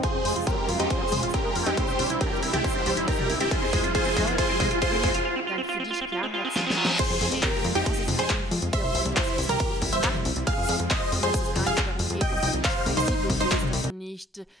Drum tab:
CC |------------------------------------------------|------------------------------------------------|------------------------------------------------|------------------------------------------------|
RD |------------------------------------------------|------------------------------------------------|------------------------------------------------|------------------------------------------------|
HH |x-----o--x--x-----o--x--x-----o--x--x-----o--x--|x-----o--x--x-----o--x--x-----o--x--x-----o--x--|x-----o--x--x-----o--x--x-----o--x--x-----o--x--|------------------------------------------------|
CP |------------------------------------------------|------------------------------------------------|------------------------------------------------|------------------------------------------------|
SD |------------------------------------------------|------------------------------------------------|------------------------------------------------|------------------------------------o---o---o---|
T2 |------------------------------o-----------------|---------------------o-----------------o--------|------------------------------o-----------------|------------------------------------------------|
BD |o-----------o-----------o-----------o-----------|o-----------o-----------o-----------o-----------|o-----o-----o-----o-----o-----o-----o-----o-----|------------------------------------------------|

CC |x-----------------------------------------------|------------------------------------------------|------------------------------------------------|------------------------------------------------|
RD |x-----------x-----------x-----------x-----------|x-----------x-----------x-----------x-----------|x-----------x-----------x-----------x-----------|x-----------x-----------x-----------x-----------|
HH |x-----o--x--x-----o--x--x-----o--x--x-----o--x--|x-----o--x--x-----o--x--x-----o--x--x-----o--x--|x-----o--x--x-----o--x--x-----o--x--x-----o--x--|x-----o--x--x-----o--x--x-----o--x--x-----o--x--|
CP |------------x-----------------------x-----------|------------x-----------------------x-----------|------------x-----------------------x-----------|------------x-----------------------x-----------|
SD |------------------------------------------------|------------------------------------------------|------------------------------------------------|------------------------------------------------|
T2 |------------------------------o-----------------|---------------------o-----------------o--------|------------------------------o-----------------|---------------------o-----------------o--------|
BD |o-----------o-----------o-----------o-----------|o-----------o-----------o-----o-----o-----------|o-----------o-----------o-----------o-----------|o-----------o-----------o-----o-----o-----------|